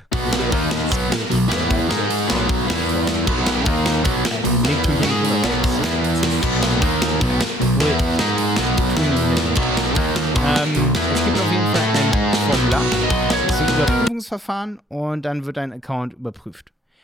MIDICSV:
0, 0, Header, 1, 6, 480
1, 0, Start_track
1, 0, Key_signature, 5, "major"
1, 0, Tempo, 392670
1, 165, Time_signature, 4, 2, 24, 8
1, 17211, End_track
2, 0, Start_track
2, 0, Title_t, "Lead electric guitar"
2, 0, Program_c, 0, 29
2, 15553, Note_on_c, 0, 66, 93
2, 15912, Note_off_c, 0, 66, 0
2, 15935, Note_on_c, 0, 75, 100
2, 16282, Note_off_c, 0, 75, 0
2, 16294, Note_on_c, 0, 73, 105
2, 16536, Note_off_c, 0, 73, 0
2, 16536, Note_on_c, 0, 71, 91
2, 16976, Note_off_c, 0, 71, 0
2, 16981, Note_on_c, 0, 70, 87
2, 17211, Note_off_c, 0, 70, 0
2, 17211, End_track
3, 0, Start_track
3, 0, Title_t, "Distorted electric guitar"
3, 0, Program_c, 1, 30
3, 145, Note_on_c, 1, 47, 85
3, 155, Note_on_c, 1, 54, 95
3, 162, Note_on_c, 1, 59, 95
3, 624, Note_off_c, 1, 47, 0
3, 627, Note_off_c, 1, 54, 0
3, 628, Note_on_c, 1, 51, 83
3, 632, Note_on_c, 1, 58, 86
3, 636, Note_off_c, 1, 59, 0
3, 644, Note_on_c, 1, 63, 107
3, 1103, Note_off_c, 1, 58, 0
3, 1106, Note_off_c, 1, 51, 0
3, 1108, Note_on_c, 1, 54, 96
3, 1110, Note_on_c, 1, 47, 79
3, 1113, Note_off_c, 1, 63, 0
3, 1117, Note_on_c, 1, 59, 89
3, 1326, Note_off_c, 1, 47, 0
3, 1349, Note_off_c, 1, 54, 0
3, 1354, Note_off_c, 1, 59, 0
3, 1589, Note_on_c, 1, 47, 70
3, 1589, Note_on_c, 1, 54, 77
3, 1789, Note_off_c, 1, 47, 0
3, 1789, Note_off_c, 1, 54, 0
3, 1811, Note_on_c, 1, 52, 89
3, 1824, Note_on_c, 1, 59, 84
3, 1824, Note_on_c, 1, 64, 104
3, 2297, Note_off_c, 1, 59, 0
3, 2300, Note_off_c, 1, 52, 0
3, 2302, Note_on_c, 1, 56, 83
3, 2307, Note_off_c, 1, 64, 0
3, 2315, Note_on_c, 1, 63, 106
3, 2317, Note_on_c, 1, 68, 108
3, 2784, Note_off_c, 1, 56, 0
3, 2787, Note_on_c, 1, 47, 84
3, 2788, Note_off_c, 1, 63, 0
3, 2789, Note_on_c, 1, 54, 107
3, 2793, Note_off_c, 1, 68, 0
3, 2793, Note_on_c, 1, 59, 98
3, 3258, Note_off_c, 1, 59, 0
3, 3268, Note_off_c, 1, 47, 0
3, 3268, Note_off_c, 1, 54, 0
3, 3273, Note_on_c, 1, 52, 80
3, 3273, Note_on_c, 1, 59, 93
3, 3277, Note_on_c, 1, 64, 96
3, 3986, Note_off_c, 1, 59, 0
3, 3987, Note_off_c, 1, 52, 0
3, 3992, Note_on_c, 1, 47, 95
3, 3993, Note_off_c, 1, 64, 0
3, 3993, Note_on_c, 1, 54, 101
3, 4000, Note_on_c, 1, 59, 97
3, 4460, Note_off_c, 1, 47, 0
3, 4460, Note_on_c, 1, 51, 83
3, 4472, Note_off_c, 1, 54, 0
3, 4472, Note_on_c, 1, 58, 93
3, 4475, Note_off_c, 1, 59, 0
3, 4475, Note_on_c, 1, 63, 90
3, 4929, Note_off_c, 1, 51, 0
3, 4930, Note_off_c, 1, 58, 0
3, 4934, Note_on_c, 1, 47, 89
3, 4934, Note_on_c, 1, 54, 100
3, 4935, Note_off_c, 1, 63, 0
3, 4940, Note_on_c, 1, 59, 89
3, 5176, Note_off_c, 1, 47, 0
3, 5183, Note_off_c, 1, 54, 0
3, 5186, Note_off_c, 1, 59, 0
3, 5425, Note_on_c, 1, 47, 77
3, 5430, Note_on_c, 1, 54, 80
3, 5627, Note_off_c, 1, 47, 0
3, 5630, Note_off_c, 1, 54, 0
3, 5666, Note_on_c, 1, 52, 89
3, 5673, Note_on_c, 1, 59, 92
3, 5679, Note_on_c, 1, 64, 100
3, 6142, Note_off_c, 1, 59, 0
3, 6142, Note_on_c, 1, 56, 88
3, 6148, Note_off_c, 1, 64, 0
3, 6148, Note_on_c, 1, 63, 97
3, 6149, Note_off_c, 1, 52, 0
3, 6158, Note_on_c, 1, 68, 96
3, 6628, Note_off_c, 1, 56, 0
3, 6631, Note_off_c, 1, 63, 0
3, 6636, Note_off_c, 1, 68, 0
3, 6639, Note_on_c, 1, 47, 84
3, 6648, Note_on_c, 1, 54, 102
3, 6651, Note_on_c, 1, 59, 100
3, 7128, Note_off_c, 1, 47, 0
3, 7128, Note_on_c, 1, 52, 80
3, 7137, Note_off_c, 1, 54, 0
3, 7137, Note_off_c, 1, 59, 0
3, 7137, Note_on_c, 1, 59, 87
3, 7142, Note_on_c, 1, 64, 92
3, 7828, Note_off_c, 1, 52, 0
3, 7833, Note_off_c, 1, 59, 0
3, 7833, Note_on_c, 1, 47, 91
3, 7843, Note_off_c, 1, 64, 0
3, 7846, Note_on_c, 1, 54, 92
3, 7848, Note_on_c, 1, 59, 93
3, 8315, Note_off_c, 1, 47, 0
3, 8320, Note_off_c, 1, 54, 0
3, 8322, Note_off_c, 1, 59, 0
3, 8323, Note_on_c, 1, 51, 79
3, 8325, Note_on_c, 1, 58, 95
3, 8336, Note_on_c, 1, 63, 94
3, 8801, Note_off_c, 1, 51, 0
3, 8801, Note_off_c, 1, 58, 0
3, 8807, Note_off_c, 1, 63, 0
3, 8810, Note_on_c, 1, 47, 83
3, 8811, Note_on_c, 1, 54, 87
3, 8825, Note_on_c, 1, 59, 90
3, 9039, Note_off_c, 1, 47, 0
3, 9045, Note_off_c, 1, 54, 0
3, 9052, Note_off_c, 1, 59, 0
3, 9288, Note_on_c, 1, 47, 66
3, 9299, Note_on_c, 1, 54, 74
3, 9483, Note_off_c, 1, 47, 0
3, 9488, Note_off_c, 1, 54, 0
3, 9538, Note_on_c, 1, 52, 87
3, 9543, Note_on_c, 1, 59, 87
3, 9548, Note_on_c, 1, 64, 87
3, 10006, Note_off_c, 1, 59, 0
3, 10009, Note_off_c, 1, 52, 0
3, 10011, Note_off_c, 1, 64, 0
3, 10011, Note_on_c, 1, 56, 87
3, 10016, Note_on_c, 1, 63, 95
3, 10019, Note_on_c, 1, 68, 93
3, 10486, Note_off_c, 1, 56, 0
3, 10488, Note_off_c, 1, 63, 0
3, 10489, Note_on_c, 1, 47, 95
3, 10490, Note_off_c, 1, 68, 0
3, 10491, Note_on_c, 1, 54, 101
3, 10503, Note_on_c, 1, 59, 113
3, 10953, Note_off_c, 1, 59, 0
3, 10963, Note_off_c, 1, 54, 0
3, 10965, Note_off_c, 1, 47, 0
3, 10968, Note_on_c, 1, 59, 103
3, 10969, Note_on_c, 1, 52, 90
3, 10973, Note_on_c, 1, 64, 90
3, 11675, Note_off_c, 1, 59, 0
3, 11681, Note_off_c, 1, 52, 0
3, 11685, Note_off_c, 1, 64, 0
3, 11686, Note_on_c, 1, 47, 92
3, 11686, Note_on_c, 1, 54, 92
3, 11690, Note_on_c, 1, 59, 109
3, 12163, Note_off_c, 1, 47, 0
3, 12163, Note_on_c, 1, 51, 93
3, 12173, Note_off_c, 1, 54, 0
3, 12173, Note_on_c, 1, 58, 84
3, 12176, Note_off_c, 1, 59, 0
3, 12176, Note_on_c, 1, 63, 97
3, 12639, Note_off_c, 1, 51, 0
3, 12644, Note_on_c, 1, 47, 83
3, 12646, Note_off_c, 1, 58, 0
3, 12648, Note_off_c, 1, 63, 0
3, 12653, Note_on_c, 1, 54, 95
3, 12655, Note_on_c, 1, 59, 94
3, 12882, Note_off_c, 1, 47, 0
3, 12886, Note_off_c, 1, 54, 0
3, 12887, Note_off_c, 1, 59, 0
3, 13161, Note_on_c, 1, 47, 69
3, 13161, Note_on_c, 1, 54, 83
3, 13340, Note_off_c, 1, 47, 0
3, 13340, Note_off_c, 1, 54, 0
3, 13385, Note_on_c, 1, 52, 91
3, 13393, Note_on_c, 1, 59, 105
3, 13397, Note_on_c, 1, 64, 87
3, 13851, Note_off_c, 1, 52, 0
3, 13856, Note_off_c, 1, 59, 0
3, 13858, Note_off_c, 1, 64, 0
3, 13867, Note_on_c, 1, 56, 94
3, 13871, Note_on_c, 1, 63, 85
3, 13875, Note_on_c, 1, 68, 101
3, 14332, Note_off_c, 1, 56, 0
3, 14334, Note_off_c, 1, 63, 0
3, 14336, Note_off_c, 1, 68, 0
3, 14345, Note_on_c, 1, 57, 94
3, 14360, Note_on_c, 1, 64, 103
3, 14362, Note_on_c, 1, 69, 98
3, 14810, Note_off_c, 1, 64, 0
3, 14811, Note_off_c, 1, 57, 0
3, 14815, Note_on_c, 1, 63, 100
3, 14816, Note_on_c, 1, 56, 90
3, 14819, Note_off_c, 1, 69, 0
3, 14825, Note_on_c, 1, 68, 99
3, 15285, Note_on_c, 1, 47, 83
3, 15286, Note_off_c, 1, 56, 0
3, 15286, Note_off_c, 1, 63, 0
3, 15291, Note_off_c, 1, 68, 0
3, 15291, Note_on_c, 1, 54, 104
3, 15291, Note_on_c, 1, 59, 82
3, 15504, Note_off_c, 1, 47, 0
3, 15510, Note_off_c, 1, 54, 0
3, 15513, Note_off_c, 1, 59, 0
3, 15518, Note_on_c, 1, 47, 86
3, 15525, Note_on_c, 1, 54, 90
3, 15528, Note_on_c, 1, 59, 100
3, 16001, Note_off_c, 1, 47, 0
3, 16002, Note_off_c, 1, 54, 0
3, 16006, Note_on_c, 1, 47, 77
3, 16007, Note_on_c, 1, 54, 86
3, 16009, Note_off_c, 1, 59, 0
3, 16014, Note_on_c, 1, 59, 91
3, 16239, Note_off_c, 1, 47, 0
3, 16251, Note_off_c, 1, 59, 0
3, 16254, Note_off_c, 1, 54, 0
3, 16254, Note_on_c, 1, 47, 91
3, 16259, Note_on_c, 1, 54, 92
3, 16265, Note_on_c, 1, 59, 88
3, 16474, Note_off_c, 1, 47, 0
3, 16482, Note_off_c, 1, 54, 0
3, 16482, Note_off_c, 1, 59, 0
3, 16487, Note_on_c, 1, 54, 88
3, 16489, Note_on_c, 1, 47, 96
3, 16496, Note_on_c, 1, 59, 93
3, 16947, Note_off_c, 1, 47, 0
3, 16952, Note_off_c, 1, 59, 0
3, 16961, Note_on_c, 1, 47, 90
3, 16962, Note_off_c, 1, 54, 0
3, 16967, Note_on_c, 1, 54, 79
3, 16967, Note_on_c, 1, 59, 99
3, 17166, Note_off_c, 1, 47, 0
3, 17185, Note_off_c, 1, 59, 0
3, 17187, Note_off_c, 1, 54, 0
3, 17211, End_track
4, 0, Start_track
4, 0, Title_t, "Picked electric bass"
4, 0, Program_c, 2, 34
4, 160, Note_on_c, 2, 35, 90
4, 609, Note_off_c, 2, 35, 0
4, 644, Note_on_c, 2, 39, 104
4, 1091, Note_off_c, 2, 39, 0
4, 1122, Note_on_c, 2, 35, 91
4, 1346, Note_off_c, 2, 35, 0
4, 1618, Note_on_c, 2, 35, 80
4, 1835, Note_off_c, 2, 35, 0
4, 1855, Note_on_c, 2, 40, 88
4, 2296, Note_off_c, 2, 40, 0
4, 2337, Note_on_c, 2, 44, 96
4, 2777, Note_off_c, 2, 44, 0
4, 2822, Note_on_c, 2, 35, 89
4, 3260, Note_off_c, 2, 35, 0
4, 3303, Note_on_c, 2, 40, 91
4, 3964, Note_off_c, 2, 40, 0
4, 3998, Note_on_c, 2, 35, 93
4, 4447, Note_off_c, 2, 35, 0
4, 4481, Note_on_c, 2, 39, 104
4, 4929, Note_off_c, 2, 39, 0
4, 4959, Note_on_c, 2, 35, 88
4, 5185, Note_off_c, 2, 35, 0
4, 5447, Note_on_c, 2, 35, 85
4, 5669, Note_off_c, 2, 35, 0
4, 5691, Note_on_c, 2, 40, 87
4, 6136, Note_off_c, 2, 40, 0
4, 6172, Note_on_c, 2, 44, 92
4, 6616, Note_off_c, 2, 44, 0
4, 6645, Note_on_c, 2, 35, 90
4, 7093, Note_off_c, 2, 35, 0
4, 7131, Note_on_c, 2, 40, 83
4, 7802, Note_off_c, 2, 40, 0
4, 7862, Note_on_c, 2, 35, 90
4, 8303, Note_off_c, 2, 35, 0
4, 8336, Note_on_c, 2, 39, 100
4, 8781, Note_off_c, 2, 39, 0
4, 8818, Note_on_c, 2, 35, 99
4, 9039, Note_off_c, 2, 35, 0
4, 9310, Note_on_c, 2, 35, 83
4, 9526, Note_off_c, 2, 35, 0
4, 9548, Note_on_c, 2, 40, 88
4, 9988, Note_off_c, 2, 40, 0
4, 10026, Note_on_c, 2, 44, 87
4, 10467, Note_off_c, 2, 44, 0
4, 10495, Note_on_c, 2, 35, 86
4, 10941, Note_off_c, 2, 35, 0
4, 10980, Note_on_c, 2, 40, 88
4, 11649, Note_off_c, 2, 40, 0
4, 11701, Note_on_c, 2, 35, 94
4, 12144, Note_off_c, 2, 35, 0
4, 12184, Note_on_c, 2, 39, 106
4, 12626, Note_off_c, 2, 39, 0
4, 12663, Note_on_c, 2, 35, 99
4, 12882, Note_off_c, 2, 35, 0
4, 13151, Note_on_c, 2, 35, 82
4, 13366, Note_off_c, 2, 35, 0
4, 13384, Note_on_c, 2, 40, 89
4, 13825, Note_off_c, 2, 40, 0
4, 13872, Note_on_c, 2, 44, 102
4, 14309, Note_off_c, 2, 44, 0
4, 14351, Note_on_c, 2, 45, 85
4, 14788, Note_off_c, 2, 45, 0
4, 14834, Note_on_c, 2, 44, 74
4, 15269, Note_off_c, 2, 44, 0
4, 15302, Note_on_c, 2, 35, 85
4, 15520, Note_off_c, 2, 35, 0
4, 15544, Note_on_c, 2, 35, 89
4, 15720, Note_off_c, 2, 35, 0
4, 15787, Note_on_c, 2, 32, 82
4, 15961, Note_off_c, 2, 32, 0
4, 16020, Note_on_c, 2, 35, 88
4, 16377, Note_off_c, 2, 35, 0
4, 16491, Note_on_c, 2, 35, 82
4, 16671, Note_off_c, 2, 35, 0
4, 16730, Note_on_c, 2, 35, 76
4, 16910, Note_off_c, 2, 35, 0
4, 16962, Note_on_c, 2, 47, 89
4, 17146, Note_off_c, 2, 47, 0
4, 17211, End_track
5, 0, Start_track
5, 0, Title_t, "Muted distorted electric guitar strokes"
5, 1341, Note_on_c, 9, 29, 57
5, 1463, Note_off_c, 9, 29, 0
5, 5190, Note_on_c, 9, 29, 60
5, 5313, Note_off_c, 9, 29, 0
5, 9054, Note_on_c, 9, 29, 60
5, 9176, Note_off_c, 9, 29, 0
5, 12912, Note_on_c, 9, 29, 55
5, 13034, Note_off_c, 9, 29, 0
5, 17211, End_track
6, 0, Start_track
6, 0, Title_t, "Drums"
6, 158, Note_on_c, 9, 36, 102
6, 167, Note_on_c, 9, 46, 57
6, 281, Note_off_c, 9, 36, 0
6, 289, Note_off_c, 9, 46, 0
6, 400, Note_on_c, 9, 38, 104
6, 522, Note_off_c, 9, 38, 0
6, 639, Note_on_c, 9, 36, 108
6, 641, Note_on_c, 9, 46, 66
6, 762, Note_off_c, 9, 36, 0
6, 763, Note_off_c, 9, 46, 0
6, 870, Note_on_c, 9, 38, 117
6, 992, Note_off_c, 9, 38, 0
6, 1121, Note_on_c, 9, 36, 97
6, 1128, Note_on_c, 9, 46, 68
6, 1243, Note_off_c, 9, 36, 0
6, 1250, Note_off_c, 9, 46, 0
6, 1371, Note_on_c, 9, 38, 114
6, 1493, Note_off_c, 9, 38, 0
6, 1607, Note_on_c, 9, 46, 61
6, 1729, Note_off_c, 9, 46, 0
6, 1853, Note_on_c, 9, 38, 115
6, 1975, Note_off_c, 9, 38, 0
6, 2085, Note_on_c, 9, 36, 88
6, 2089, Note_on_c, 9, 46, 57
6, 2208, Note_off_c, 9, 36, 0
6, 2211, Note_off_c, 9, 46, 0
6, 2331, Note_on_c, 9, 38, 96
6, 2453, Note_off_c, 9, 38, 0
6, 2573, Note_on_c, 9, 46, 64
6, 2695, Note_off_c, 9, 46, 0
6, 2809, Note_on_c, 9, 38, 117
6, 2931, Note_off_c, 9, 38, 0
6, 3048, Note_on_c, 9, 36, 103
6, 3049, Note_on_c, 9, 46, 54
6, 3170, Note_off_c, 9, 36, 0
6, 3171, Note_off_c, 9, 46, 0
6, 3300, Note_on_c, 9, 38, 112
6, 3422, Note_off_c, 9, 38, 0
6, 3535, Note_on_c, 9, 46, 54
6, 3657, Note_off_c, 9, 46, 0
6, 3758, Note_on_c, 9, 38, 96
6, 3880, Note_off_c, 9, 38, 0
6, 4000, Note_on_c, 9, 49, 84
6, 4001, Note_on_c, 9, 36, 101
6, 4122, Note_off_c, 9, 49, 0
6, 4123, Note_off_c, 9, 36, 0
6, 4236, Note_on_c, 9, 38, 98
6, 4358, Note_off_c, 9, 38, 0
6, 4467, Note_on_c, 9, 46, 59
6, 4477, Note_on_c, 9, 36, 111
6, 4590, Note_off_c, 9, 46, 0
6, 4599, Note_off_c, 9, 36, 0
6, 4717, Note_on_c, 9, 38, 104
6, 4839, Note_off_c, 9, 38, 0
6, 4947, Note_on_c, 9, 46, 53
6, 4956, Note_on_c, 9, 36, 105
6, 5069, Note_off_c, 9, 46, 0
6, 5078, Note_off_c, 9, 36, 0
6, 5195, Note_on_c, 9, 38, 115
6, 5317, Note_off_c, 9, 38, 0
6, 5438, Note_on_c, 9, 46, 68
6, 5560, Note_off_c, 9, 46, 0
6, 5681, Note_on_c, 9, 38, 116
6, 5803, Note_off_c, 9, 38, 0
6, 5913, Note_on_c, 9, 46, 59
6, 5920, Note_on_c, 9, 36, 107
6, 6035, Note_off_c, 9, 46, 0
6, 6042, Note_off_c, 9, 36, 0
6, 6151, Note_on_c, 9, 38, 104
6, 6273, Note_off_c, 9, 38, 0
6, 6412, Note_on_c, 9, 46, 58
6, 6535, Note_off_c, 9, 46, 0
6, 6646, Note_on_c, 9, 38, 121
6, 6768, Note_off_c, 9, 38, 0
6, 6894, Note_on_c, 9, 36, 104
6, 6902, Note_on_c, 9, 46, 56
6, 7016, Note_off_c, 9, 36, 0
6, 7024, Note_off_c, 9, 46, 0
6, 7136, Note_on_c, 9, 38, 105
6, 7258, Note_off_c, 9, 38, 0
6, 7388, Note_on_c, 9, 46, 57
6, 7510, Note_off_c, 9, 46, 0
6, 7616, Note_on_c, 9, 38, 114
6, 7738, Note_off_c, 9, 38, 0
6, 7857, Note_on_c, 9, 36, 99
6, 7866, Note_on_c, 9, 57, 91
6, 7980, Note_off_c, 9, 36, 0
6, 7988, Note_off_c, 9, 57, 0
6, 8100, Note_on_c, 9, 38, 100
6, 8222, Note_off_c, 9, 38, 0
6, 8336, Note_on_c, 9, 36, 110
6, 8346, Note_on_c, 9, 46, 63
6, 8458, Note_off_c, 9, 36, 0
6, 8469, Note_off_c, 9, 46, 0
6, 8580, Note_on_c, 9, 38, 118
6, 8703, Note_off_c, 9, 38, 0
6, 8816, Note_on_c, 9, 36, 109
6, 8826, Note_on_c, 9, 46, 62
6, 8938, Note_off_c, 9, 36, 0
6, 8948, Note_off_c, 9, 46, 0
6, 9053, Note_on_c, 9, 38, 118
6, 9176, Note_off_c, 9, 38, 0
6, 9309, Note_on_c, 9, 46, 58
6, 9431, Note_off_c, 9, 46, 0
6, 9539, Note_on_c, 9, 38, 94
6, 9661, Note_off_c, 9, 38, 0
6, 9769, Note_on_c, 9, 46, 59
6, 9773, Note_on_c, 9, 36, 100
6, 9891, Note_off_c, 9, 46, 0
6, 9895, Note_off_c, 9, 36, 0
6, 10011, Note_on_c, 9, 38, 105
6, 10134, Note_off_c, 9, 38, 0
6, 10243, Note_on_c, 9, 46, 62
6, 10365, Note_off_c, 9, 46, 0
6, 10469, Note_on_c, 9, 38, 104
6, 10591, Note_off_c, 9, 38, 0
6, 10727, Note_on_c, 9, 46, 65
6, 10732, Note_on_c, 9, 36, 100
6, 10850, Note_off_c, 9, 46, 0
6, 10854, Note_off_c, 9, 36, 0
6, 10960, Note_on_c, 9, 38, 117
6, 11083, Note_off_c, 9, 38, 0
6, 11204, Note_on_c, 9, 46, 55
6, 11326, Note_off_c, 9, 46, 0
6, 11451, Note_on_c, 9, 38, 115
6, 11573, Note_off_c, 9, 38, 0
6, 11679, Note_on_c, 9, 49, 85
6, 11696, Note_on_c, 9, 36, 113
6, 11801, Note_off_c, 9, 49, 0
6, 11818, Note_off_c, 9, 36, 0
6, 11946, Note_on_c, 9, 38, 102
6, 12068, Note_off_c, 9, 38, 0
6, 12164, Note_on_c, 9, 46, 57
6, 12180, Note_on_c, 9, 36, 115
6, 12287, Note_off_c, 9, 46, 0
6, 12302, Note_off_c, 9, 36, 0
6, 12418, Note_on_c, 9, 38, 118
6, 12541, Note_off_c, 9, 38, 0
6, 12659, Note_on_c, 9, 46, 62
6, 12662, Note_on_c, 9, 36, 106
6, 12781, Note_off_c, 9, 46, 0
6, 12784, Note_off_c, 9, 36, 0
6, 12909, Note_on_c, 9, 38, 119
6, 13031, Note_off_c, 9, 38, 0
6, 13138, Note_on_c, 9, 46, 60
6, 13260, Note_off_c, 9, 46, 0
6, 13382, Note_on_c, 9, 38, 109
6, 13504, Note_off_c, 9, 38, 0
6, 13631, Note_on_c, 9, 38, 66
6, 13754, Note_off_c, 9, 38, 0
6, 13878, Note_on_c, 9, 38, 57
6, 14001, Note_off_c, 9, 38, 0
6, 14355, Note_on_c, 9, 38, 67
6, 14477, Note_off_c, 9, 38, 0
6, 14602, Note_on_c, 9, 38, 85
6, 14724, Note_off_c, 9, 38, 0
6, 14830, Note_on_c, 9, 36, 111
6, 14952, Note_off_c, 9, 36, 0
6, 15073, Note_on_c, 9, 38, 103
6, 15195, Note_off_c, 9, 38, 0
6, 15311, Note_on_c, 9, 38, 83
6, 15433, Note_off_c, 9, 38, 0
6, 15544, Note_on_c, 9, 36, 112
6, 15553, Note_on_c, 9, 49, 107
6, 15666, Note_off_c, 9, 36, 0
6, 15675, Note_off_c, 9, 49, 0
6, 15792, Note_on_c, 9, 38, 90
6, 15914, Note_off_c, 9, 38, 0
6, 16018, Note_on_c, 9, 36, 105
6, 16024, Note_on_c, 9, 46, 48
6, 16140, Note_off_c, 9, 36, 0
6, 16146, Note_off_c, 9, 46, 0
6, 16261, Note_on_c, 9, 38, 115
6, 16383, Note_off_c, 9, 38, 0
6, 16487, Note_on_c, 9, 46, 51
6, 16490, Note_on_c, 9, 36, 106
6, 16609, Note_off_c, 9, 46, 0
6, 16612, Note_off_c, 9, 36, 0
6, 16724, Note_on_c, 9, 38, 104
6, 16846, Note_off_c, 9, 38, 0
6, 16959, Note_on_c, 9, 46, 50
6, 16965, Note_on_c, 9, 36, 108
6, 17081, Note_off_c, 9, 46, 0
6, 17087, Note_off_c, 9, 36, 0
6, 17211, End_track
0, 0, End_of_file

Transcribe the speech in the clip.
Google Ads gesperrte Kontenformular. Äh, den Link tue ich hier nicht drunter, weil es, es ist, ähm, ja, obwohl ich, wir tun ihn hier drunter. Ähm, es gibt auf jeden Fall ein Formular. Das ist so ein Überprüfungsverfahren und dann wird dein Account überprüft.